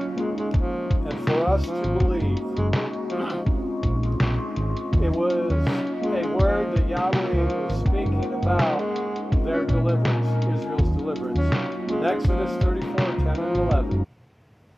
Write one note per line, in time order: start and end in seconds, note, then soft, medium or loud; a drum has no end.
0.00 0.16 F#3 medium
0.00 0.19 F#3 medium
0.00 0.10 A#3 medium
0.00 0.11 C#4 medium
0.00 0.11 D#4 medium
0.00 0.12 F4 medium
0.00 14.05 D#5 medium
0.00 0.16 F5 medium
0.00 0.16 C#6 medium
0.00 closed hi-hat soft
0.16 1.93 G#3 medium
0.16 0.30 G#3 medium
0.16 1.93 A#3 medium
0.16 1.94 C#4 medium
0.16 1.94 D#4 medium
0.16 1.98 F4 medium
0.16 1.94 F4 loud
0.16 3.43 A#5 medium
0.16 1.98 C#6 medium
0.16 closed hi-hat medium
0.38 0.48 G#3 medium
0.38 closed hi-hat medium
0.54 0.99 F3 medium
0.54 kick loud
0.54 closed hi-hat medium
0.91 kick loud
0.91 closed hi-hat medium
1.11 snare soft
1.11 closed hi-hat medium
1.27 snare loud
1.27 closed hi-hat medium
1.47 1.60 C#2 medium
1.63 2.08 F3 medium
1.63 closed hi-hat medium
1.84 1.97 G#1 medium
1.84 closed hi-hat medium
1.99 3.39 G#3 medium
1.99 3.40 A#3 medium
1.99 3.40 C#4 medium
1.99 3.40 D#4 medium
1.99 3.45 F#4 medium
1.99 3.41 F#4 medium
1.99 5.99 C#6 medium
1.99 muted fingered electric bass stroke soft
1.99 kick loud
1.99 closed hi-hat medium
2.20 2.34 F#1 medium
2.20 closed hi-hat soft
2.37 closed hi-hat medium
2.57 2.70 F#1 medium
2.57 2.68 G#3 medium
2.57 closed hi-hat medium
2.73 2.87 G#3 medium
2.73 snare loud
2.73 closed hi-hat medium
2.93 closed hi-hat soft
3.10 3.23 F3 medium
3.10 closed hi-hat medium
3.30 3.41 F3 medium
3.30 closed hi-hat medium
3.45 4.85 G#3 medium
3.45 4.86 C4 medium
3.45 4.86 C#4 medium
3.45 4.87 D#4 medium
3.45 4.87 F4 medium
3.45 4.91 G#4 medium
3.45 4.91 C6 medium
3.45 kick loud
3.45 closed hi-hat medium
3.83 4.13 A#1 medium
3.83 kick medium
3.83 closed hi-hat medium
4.03 closed hi-hat medium
4.20 4.36 A#1 loud
4.20 snare loud
4.20 closed hi-hat medium
4.56 4.72 G#1 medium
4.56 closed hi-hat medium
4.77 closed hi-hat medium
4.91 5.09 D#2 loud
4.91 5.95 F#3 medium
4.91 6.02 F#3 medium
4.91 5.96 A#3 medium
4.91 5.96 C#4 medium
4.91 5.96 D#4 medium
4.91 5.97 F4 medium
4.91 7.83 F5 medium
4.91 kick loud
4.91 closed hi-hat medium
5.14 closed hi-hat soft
5.30 closed hi-hat medium
5.49 5.63 D#2 medium
5.49 5.92 C#4 medium
5.49 closed hi-hat medium
5.66 snare loud
5.66 closed hi-hat medium
5.87 closed hi-hat soft
6.01 7.78 G#3 medium
6.01 6.16 G#3 medium
6.01 7.79 A#3 medium
6.01 7.79 C#4 medium
6.01 7.79 D#4 medium
6.01 7.80 F4 loud
6.01 9.29 A#4 medium
6.01 9.29 C#6 medium
6.01 closed hi-hat medium
6.22 6.33 G#3 medium
6.22 closed hi-hat medium
6.39 6.84 F3 medium
6.39 kick loud
6.39 closed hi-hat medium
6.76 kick loud
6.76 closed hi-hat medium
6.96 snare soft
6.96 closed hi-hat medium
7.12 snare loud
7.12 closed hi-hat medium
7.32 7.46 C#2 medium
7.32 7.75 F3 medium
7.50 closed hi-hat medium
7.69 7.82 G#1 medium
7.69 closed hi-hat soft
7.84 9.25 G#3 medium
7.84 9.25 A#3 medium
7.84 9.25 C#4 medium
7.84 9.26 D#4 medium
7.84 9.30 F#5 medium
7.84 9.26 F#5 medium
7.84 muted fingered electric bass stroke soft
7.84 kick loud
7.84 closed hi-hat medium
8.05 8.19 F#1 medium
8.05 closed hi-hat soft
8.23 closed hi-hat medium
8.42 8.56 F#1 medium
8.42 8.75 F3 medium
8.42 closed hi-hat medium
8.59 snare loud
8.59 closed hi-hat medium
8.78 9.22 G#3 medium
8.78 closed hi-hat soft
8.96 closed hi-hat medium
9.16 closed hi-hat soft
9.30 10.71 G#3 medium
9.30 10.71 C4 medium
9.30 10.72 C#4 medium
9.30 10.72 D#4 medium
9.30 10.72 F4 medium
9.30 10.77 A#4 medium
9.30 10.77 G#5 medium
9.30 kick loud
9.30 closed hi-hat medium
9.52 9.63 C#4 medium
9.68 10.55 A#2 medium
9.68 9.81 C#4 medium
9.68 kick medium
9.68 closed hi-hat medium
9.89 closed hi-hat medium
10.05 snare loud
10.05 closed hi-hat medium
10.42 closed hi-hat medium
10.62 closed hi-hat soft
10.77 10.94 D#2 medium
10.77 11.81 F#3 medium
10.77 11.87 F#3 medium
10.77 11.81 A#3 medium
10.77 11.82 C#4 medium
10.77 11.82 D#4 medium
10.77 11.82 F4 medium
10.77 11.88 F5 medium
10.77 kick loud
10.77 closed hi-hat medium
10.99 closed hi-hat soft
11.16 closed hi-hat medium
11.35 11.48 D#2 medium
11.35 11.78 C#4 medium
11.35 closed hi-hat soft
11.52 snare loud
11.52 closed hi-hat medium
11.72 closed hi-hat soft
11.87 13.64 G#3 medium
11.87 12.02 G#3 medium
11.87 13.64 A#3 medium
11.87 13.65 C#4 medium
11.87 13.65 D#4 medium
11.87 13.70 F4 medium
11.87 13.65 F4 loud
11.87 14.05 A#5 medium
11.87 closed hi-hat medium
12.08 12.19 G#3 medium
12.08 closed hi-hat soft
12.25 12.69 F3 medium
12.25 kick loud
12.25 closed hi-hat medium
12.61 kick loud
12.61 closed hi-hat medium
12.82 snare soft
12.82 closed hi-hat soft
12.98 snare loud
12.98 closed hi-hat medium
13.18 13.31 C#2 medium
13.34 13.79 F3 medium
13.34 closed hi-hat medium
13.55 13.68 G#1 medium
13.55 closed hi-hat soft
13.70 14.05 G#3 medium
13.70 14.05 A#3 medium
13.70 14.05 C#4 medium
13.70 14.05 D#4 medium
13.70 14.05 F#4 medium
13.70 muted fingered electric bass stroke soft
13.70 kick loud
13.70 closed hi-hat medium
13.91 14.05 F#1 medium
13.91 closed hi-hat soft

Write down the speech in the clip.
And for us to believe, it was a word that Yahweh was speaking about their deliverance, Israel's deliverance, in Exodus 34 10 and 11.